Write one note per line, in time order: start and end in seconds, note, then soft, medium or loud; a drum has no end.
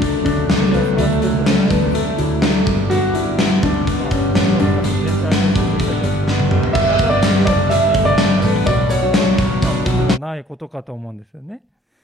0.00 2.55 D3 medium
0.00 0.14 F#3 medium
0.00 0.25 F#3 soft
0.00 0.13 A3 medium
0.00 0.49 A3 medium
0.00 0.12 D4 medium
0.00 0.23 D4 medium
0.00 1.70 D4 soft
0.00 kick medium
0.00 closed hi-hat medium
0.13 0.49 F#3 soft
0.13 0.50 A3 soft
0.13 0.50 D4 medium
0.25 0.46 D2 medium
0.25 0.73 F#3 soft
0.25 0.75 D4 medium
0.25 kick medium
0.25 closed hi-hat medium
0.50 0.71 C#2 medium
0.50 0.72 D3 soft
0.50 0.73 F#3 medium
0.50 1.46 A3 medium
0.50 0.75 A3 medium
0.50 0.76 D4 medium
0.50 snare loud
0.50 closed hi-hat medium
0.71 0.94 C#2 medium
0.71 0.96 D3 medium
0.71 1.22 F#3 medium
0.71 0.97 F#3 medium
0.71 0.95 B3 medium
0.71 closed hi-hat soft
0.76 0.98 A3 medium
0.76 0.99 D4 medium
0.97 1.29 D2 medium
0.97 1.34 D3 medium
0.97 1.35 F#3 medium
0.97 1.19 A3 medium
0.97 1.35 A3 medium
0.97 1.33 D4 medium
0.97 closed hi-hat medium
1.20 2.18 F#3 soft
1.20 1.46 A3 medium
1.20 closed hi-hat medium
1.34 1.65 C#2 medium
1.34 1.70 F#3 soft
1.34 1.71 A3 soft
1.34 1.70 D4 medium
1.45 1.94 A3 medium
1.45 1.50 C#4 medium
1.45 snare loud
1.45 closed hi-hat medium
1.69 2.01 D2 medium
1.69 2.06 D3 medium
1.69 2.07 F#3 medium
1.69 2.06 A3 medium
1.69 1.95 B3 medium
1.69 3.63 D4 medium
1.69 kick medium
1.69 closed hi-hat medium
1.73 2.05 D4 medium
1.94 2.19 A3 medium
1.94 2.42 A3 soft
1.94 closed hi-hat medium
2.06 2.42 F#3 soft
2.06 2.43 A3 soft
2.06 2.42 D4 medium
2.17 2.60 D2 loud
2.17 2.72 F#3 medium
2.17 2.43 E4 medium
2.17 closed hi-hat medium
2.41 2.65 D3 medium
2.41 2.67 F#3 medium
2.41 2.72 A3 medium
2.41 2.68 A3 medium
2.41 2.92 D4 medium
2.41 snare loud
2.41 closed hi-hat medium
2.45 2.68 D4 medium
2.67 3.49 G1 medium
2.67 2.90 G2 medium
2.67 2.90 D3 medium
2.67 2.90 G3 soft
2.67 2.90 B3 medium
2.67 2.91 D4 medium
2.67 kick medium
2.67 closed hi-hat soft
2.90 3.27 G2 medium
2.90 4.82 G2 medium
2.90 3.27 D3 medium
2.90 3.27 G3 medium
2.90 3.26 B3 medium
2.90 3.24 D4 medium
2.90 3.15 F#4 loud
2.90 closed hi-hat medium
3.14 4.11 G3 soft
3.14 3.59 E4 medium
3.14 closed hi-hat medium
3.26 3.63 G3 soft
3.26 3.63 B3 soft
3.26 3.62 D4 medium
3.39 3.87 B3 medium
3.39 snare loud
3.39 closed hi-hat medium
3.63 3.94 D2 medium
3.63 3.99 D3 medium
3.63 3.99 G3 medium
3.63 3.99 B3 medium
3.63 4.12 D4 medium
3.63 5.55 D4 medium
3.63 3.97 D4 medium
3.63 kick medium
3.63 closed hi-hat medium
3.87 4.36 B3 medium
3.87 kick medium
3.87 closed hi-hat medium
3.98 4.34 G3 soft
3.98 4.35 B3 soft
3.98 4.35 D4 soft
4.11 4.32 G1 loud
4.11 4.60 G3 medium
4.11 4.34 C#4 medium
4.11 kick medium
4.11 closed hi-hat medium
4.34 4.56 A1 medium
4.34 4.58 D3 medium
4.34 4.59 G3 medium
4.34 5.31 B3 medium
4.34 4.60 B3 medium
4.34 4.60 C#4 medium
4.34 4.60 D4 medium
4.34 snare medium
4.34 closed hi-hat medium
4.59 4.80 F#1 medium
4.59 4.83 D3 medium
4.59 5.07 G3 medium
4.59 4.83 G3 medium
4.59 4.84 B3 medium
4.59 5.04 D4 medium
4.59 4.84 D4 medium
4.59 closed hi-hat soft
4.83 5.52 G1 medium
4.83 5.19 G2 medium
4.83 6.75 G2 medium
4.83 5.20 D3 medium
4.83 5.20 G3 medium
4.83 5.19 B3 medium
4.83 5.17 D4 medium
4.83 closed hi-hat medium
5.08 6.03 G3 soft
5.08 closed hi-hat medium
5.19 5.54 G3 soft
5.19 5.55 B3 soft
5.19 5.55 D4 medium
5.31 5.79 B3 medium
5.31 snare medium
5.31 closed hi-hat medium
5.54 5.86 A1 medium
5.54 5.91 D3 medium
5.54 5.91 G3 medium
5.54 5.90 B3 medium
5.54 7.47 D4 medium
5.54 5.88 D4 medium
5.54 kick medium
5.54 closed hi-hat medium
5.79 5.91 A3 medium
5.79 kick medium
5.79 closed hi-hat medium
5.90 6.26 G3 soft
5.90 6.26 B3 soft
5.90 6.27 B3 medium
5.90 6.26 D4 medium
6.03 6.44 G1 medium
6.03 6.51 G3 soft
6.03 closed hi-hat medium
6.26 6.48 D3 medium
6.26 6.50 G3 medium
6.26 6.99 B3 medium
6.26 6.51 B3 medium
6.26 6.52 D4 medium
6.26 snare medium
6.39 high tom medium
6.50 6.73 D3 medium
6.50 6.74 G3 medium
6.50 6.80 G3 medium
6.50 6.75 B3 medium
6.50 6.76 D4 medium
6.50 mid tom medium
6.63 floor tom medium
6.73 7.43 G1 medium
6.73 7.10 D3 medium
6.73 7.10 G3 medium
6.73 7.10 B3 medium
6.73 7.11 E5 loud
6.73 kick medium
6.73 crash medium
6.73 tambourine medium
6.77 7.09 D4 medium
6.98 7.95 B3 medium
6.98 kick medium
6.98 closed hi-hat medium
6.98 tambourine soft
7.09 7.36 G2 medium
7.09 7.36 D3 medium
7.09 7.35 G3 medium
7.09 7.34 B3 medium
7.09 7.32 D4 medium
7.09 7.44 D5 medium
7.22 7.70 G3 medium
7.22 snare loud
7.22 closed hi-hat medium
7.22 tambourine medium
7.33 7.70 G3 medium
7.33 7.70 B3 soft
7.33 7.70 D4 medium
7.45 7.77 F#1 medium
7.45 8.19 D4 medium
7.45 7.71 D5 medium
7.45 kick loud
7.45 closed hi-hat medium
7.45 tambourine soft
7.70 8.06 G2 medium
7.70 8.07 D3 medium
7.70 8.07 G3 medium
7.70 8.72 G3 medium
7.70 8.06 B3 medium
7.70 8.04 D4 medium
7.70 8.04 E5 loud
7.70 closed hi-hat medium
7.70 tambourine soft
7.94 8.15 G1 medium
7.94 8.07 A3 medium
7.94 kick medium
7.94 closed hi-hat medium
7.94 tambourine soft
8.05 8.32 G3 soft
8.05 8.30 B3 soft
8.05 8.43 B3 soft
8.05 8.28 D4 medium
8.05 8.43 D5 loud
8.18 8.39 G1 medium
8.18 8.72 D4 medium
8.18 snare loud
8.18 closed hi-hat medium
8.18 tambourine medium
8.30 8.65 G3 soft
8.30 8.64 B3 soft
8.30 8.66 D4 soft
8.41 8.63 A1 medium
8.41 8.56 A3 medium
8.41 8.67 B4 medium
8.41 open hi-hat medium
8.41 tambourine medium
8.56 8.72 B3 soft
8.66 9.38 B1 medium
8.66 10.18 B2 medium
8.66 9.02 B3 medium
8.66 9.02 D4 medium
8.66 9.01 F#4 medium
8.66 9.00 C#5 medium
8.66 8.91 D5 loud
8.66 kick loud
8.66 closed hi-hat medium
8.66 tambourine medium
8.89 9.85 F#4 soft
8.89 9.12 C#5 medium
8.89 closed hi-hat medium
8.89 tambourine soft
9.02 9.27 B2 medium
9.02 9.27 F#3 medium
9.02 9.27 B3 medium
9.02 9.26 D4 medium
9.02 9.25 F#4 medium
9.02 9.24 C#5 medium
9.13 9.62 D4 medium
9.13 10.18 C#5 medium
9.13 snare loud
9.13 closed hi-hat loud
9.13 tambourine medium
9.25 9.61 B3 soft
9.25 9.62 D4 soft
9.25 9.62 F#4 medium
9.25 9.62 C#5 medium
9.38 9.69 A1 medium
9.38 10.09 C#5 medium
9.38 kick medium
9.38 closed hi-hat medium
9.38 tambourine medium
9.62 9.98 B2 medium
9.62 9.98 F#3 medium
9.62 9.98 B3 medium
9.62 9.98 D4 medium
9.62 10.18 D4 medium
9.62 9.97 F#4 medium
9.62 9.95 C#5 medium
9.62 kick medium
9.62 closed hi-hat medium
9.62 tambourine soft
9.86 10.18 B1 loud
9.86 10.18 F#4 medium
9.86 kick medium
9.86 closed hi-hat medium
9.86 tambourine soft
9.97 10.18 B3 medium
9.97 10.18 D4 medium
9.97 10.18 F#4 medium
9.97 10.18 C#5 medium
10.10 10.18 C#5 medium
10.10 snare loud
10.10 closed hi-hat medium
10.10 tambourine medium